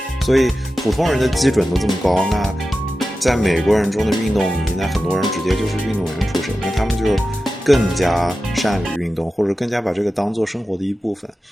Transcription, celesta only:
0.00 1.01 C6 loud
2.17 2.69 A#5 medium
2.73 2.85 C#6 loud
3.02 3.53 B5 medium
4.40 4.92 A5 medium
4.96 5.22 C#6 loud
5.24 5.75 C6 medium
6.63 7.20 G5 medium
7.19 7.47 A#5 medium
7.46 7.72 G#5 medium
7.74 8.96 F6 loud

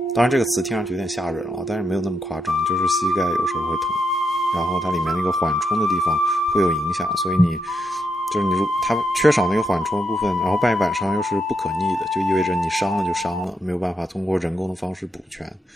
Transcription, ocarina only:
2.47 3.47 D6 medium
3.47 3.52 D6 medium
3.51 5.08 C6 medium
5.07 5.17 E6 medium
5.15 7.39 D6 medium
7.68 9.83 C6 medium
9.81 11.21 B5 medium
11.20 13.44 A5 medium

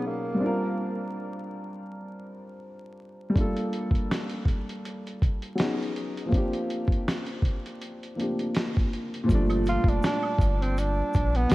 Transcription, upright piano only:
0.00 0.40 B2 medium
0.00 0.39 F#3 medium
0.00 0.40 C#4 medium
0.00 0.41 D#4 medium
0.00 0.42 G#4 medium
0.34 3.28 G3 medium
0.34 3.31 C4 medium
0.40 3.32 D4 medium
0.40 3.33 F4 medium
0.46 3.35 A#4 medium
3.30 5.51 G3 medium
3.30 3.41 A3 medium
3.35 5.55 A#3 medium
3.35 5.54 D4 medium
3.35 5.55 F4 medium
3.41 5.56 A4 medium
5.55 6.31 F#3 medium
5.55 6.31 B3 medium
5.55 6.32 C#4 medium
5.60 6.33 D#4 medium
5.60 6.34 G#4 medium
6.26 8.10 F3 medium
6.26 8.12 A#3 medium
6.31 8.13 C4 medium
6.31 8.14 D4 medium
6.37 8.16 G4 medium
8.16 9.24 F3 soft
8.16 9.28 A#3 soft
8.16 9.29 C4 soft
8.20 9.30 D4 soft
8.20 9.30 G4 medium
9.24 11.44 A#2 medium
9.24 11.45 F3 medium
9.29 11.47 G3 medium
9.29 11.48 A3 medium
9.35 11.50 D4 medium
11.49 11.55 B2 medium
11.49 11.55 D#3 soft

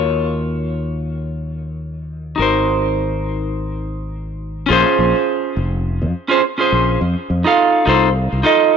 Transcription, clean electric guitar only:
0.00 2.34 F4 medium
0.00 2.35 F#4 medium
0.00 2.36 A#4 medium
0.00 2.37 C#5 medium
2.36 4.65 D#4 medium
2.36 4.66 F#4 medium
2.40 4.67 A#4 medium
2.40 4.68 C5 medium
4.66 5.55 C#4 loud
4.66 5.56 F4 medium
4.71 5.57 G#4 medium
4.71 5.58 C5 loud
6.28 6.40 C#4 medium
6.28 6.41 F4 medium
6.28 6.41 G#4 medium
6.28 6.42 C5 medium
6.58 6.98 C#4 medium
6.58 6.99 F4 medium
6.58 6.99 G#4 medium
6.58 7.00 C5 medium
7.44 7.83 D#4 medium
7.44 7.84 F4 medium
7.44 7.85 A4 medium
7.44 7.85 F5 medium
7.86 8.08 D#4 medium
7.86 8.08 F4 medium
7.86 8.09 A4 medium
7.86 8.09 C5 loud
8.43 8.77 D#4 medium
8.43 8.77 F4 medium
8.43 8.77 A4 medium
8.43 8.77 D#5 loud

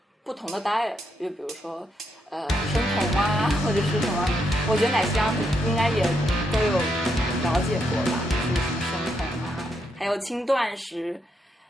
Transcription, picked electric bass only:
2.50 2.62 G1 medium
2.63 2.74 G1 medium
2.75 2.99 G2 medium
3.00 3.12 G1 medium
3.13 3.23 G1 medium
3.24 3.37 G1 medium
3.37 3.50 G1 medium
3.51 3.74 G1 medium
3.75 3.87 G1 medium
3.88 4.00 G1 medium
4.01 4.25 G1 medium
4.27 4.39 A#1 medium
4.39 4.51 G1 medium
4.52 4.64 G1 loud
4.65 4.76 G1 medium
4.77 5.00 G2 medium
5.03 5.14 G1 medium
5.15 5.27 G1 medium
5.28 5.40 G1 medium
5.40 5.52 G1 medium
5.53 5.76 G1 medium
5.78 5.90 G1 medium
5.92 6.03 G1 medium
6.04 6.27 G1 medium
6.29 6.40 A#1 loud
6.40 6.53 G1 medium
6.54 6.66 E1 loud
6.66 6.78 E1 medium
6.80 7.03 E2 medium
7.05 7.17 E1 medium
7.18 7.29 E1 medium
7.30 7.42 E1 medium
7.42 7.54 E1 medium
7.55 7.79 E1 medium
7.81 7.92 E1 medium
7.92 8.04 E1 medium
8.05 8.29 E1 medium
8.31 8.43 G1 loud
8.44 8.55 E1 medium
8.56 8.68 E1 medium
8.69 8.81 E1 medium
8.82 9.05 E2 medium
9.08 9.18 E1 medium
9.19 9.31 E1 medium
9.33 9.44 E1 medium
9.45 9.57 E1 medium
9.57 9.81 E1 medium
9.83 9.94 E1 medium
9.95 10.07 E1 medium
10.07 10.31 F1 medium
10.33 10.44 E1 loud
10.45 10.57 G1 medium

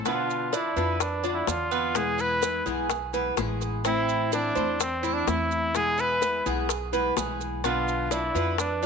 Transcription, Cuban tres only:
0.05 0.52 B3 medium
0.53 0.76 D4 medium
0.76 1.23 B4 medium
1.24 1.70 D4 medium
1.71 2.18 B3 medium
2.18 2.65 E4 medium
2.66 3.12 G#4 medium
3.14 3.37 B4 medium
3.37 3.84 G#4 medium
3.85 4.31 C4 medium
4.32 4.55 E4 medium
4.55 5.02 C5 medium
5.03 5.49 E4 medium
5.98 6.44 E4 medium
6.46 6.92 G#4 medium
6.93 7.16 B4 medium
7.16 7.63 G#4 medium
7.64 8.10 B3 medium
8.11 8.34 D4 medium
8.35 8.81 B4 medium

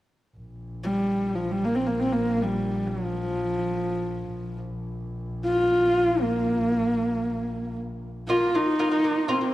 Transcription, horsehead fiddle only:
0.84 1.36 G3 medium
1.35 1.53 F3 medium
1.52 1.66 G3 medium
1.64 1.77 A#3 medium
1.75 1.88 C4 medium
1.87 2.02 A#3 medium
2.00 2.14 C4 medium
2.12 2.43 A#3 medium
2.42 2.89 G3 medium
2.87 4.60 F3 medium
5.45 6.23 F4 medium
6.21 7.77 A#3 medium
8.29 8.57 F4 medium
8.56 9.31 D#4 medium
9.30 9.53 C4 medium

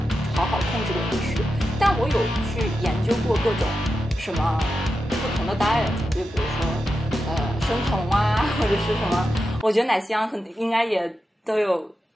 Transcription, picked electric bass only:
0.11 0.34 D1 medium
0.37 0.60 D1 medium
0.61 1.07 A1 medium
1.12 1.34 D1 medium
1.36 1.59 D1 medium
1.62 1.85 D1 medium
1.86 2.09 D1 medium
2.11 2.34 A#1 loud
2.36 2.59 D1 medium
2.61 2.84 D1 medium
2.86 3.09 D1 medium
3.11 3.34 D1 medium
3.37 3.60 A1 loud
3.61 3.84 G1 loud
3.87 4.10 D1 medium
4.37 4.60 D1 medium
4.61 4.84 F#1 medium
4.87 5.10 D1 medium
5.12 5.35 D#1 loud
5.37 5.60 D1 medium
5.62 5.85 D1 loud
5.88 6.10 D1 medium
6.38 6.60 D1 loud
6.63 6.85 D1 medium
6.87 7.10 D1 medium
7.11 7.34 D1 medium
7.38 7.60 D1 medium
7.63 7.85 F#1 loud
7.87 8.10 D1 medium
8.12 8.35 D1 medium
8.37 8.60 D1 medium
8.62 9.08 A1 loud
9.12 9.35 D1 medium
9.38 9.60 D1 medium

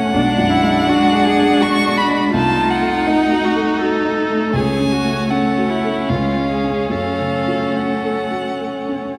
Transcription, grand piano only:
0.00 0.10 A1 medium
0.00 0.18 A2 soft
0.00 0.17 A3 soft
0.00 0.18 C#4 soft
0.00 0.18 F#4 soft
0.00 0.17 A4 soft
0.14 2.29 B1 medium
0.38 0.77 F#2 soft
0.63 1.02 G#3 soft
0.87 1.26 D4 soft
1.12 1.51 G#4 soft
1.38 1.76 D4 soft
1.62 2.00 G#4 soft
1.86 2.24 D4 soft
2.08 2.33 G#3 soft
2.33 4.50 C2 soft
2.57 2.97 C3 soft
2.82 3.21 A3 soft
3.07 3.46 D#4 soft
3.31 3.71 F#4 soft
3.56 3.95 A4 soft
3.81 4.20 F#4 soft
4.05 4.44 D#4 soft
4.31 4.55 A3 soft
4.54 6.04 C#2 soft
4.79 5.19 C#3 soft
5.05 5.46 A3 soft
5.31 5.72 C#4 soft
5.58 5.99 F#4 soft
5.84 6.09 A4 soft
6.09 6.88 C#2 soft
6.37 6.79 G#3 soft
6.64 6.88 C#4 soft
6.64 6.88 G#4 soft
6.90 9.18 F#2 soft
7.20 7.64 C#3 soft
7.48 7.92 F#3 soft
7.76 8.20 C#4 soft
8.03 8.48 A4 soft
8.31 8.76 F#4 soft
8.60 9.04 A4 soft
8.89 9.18 C#4 soft

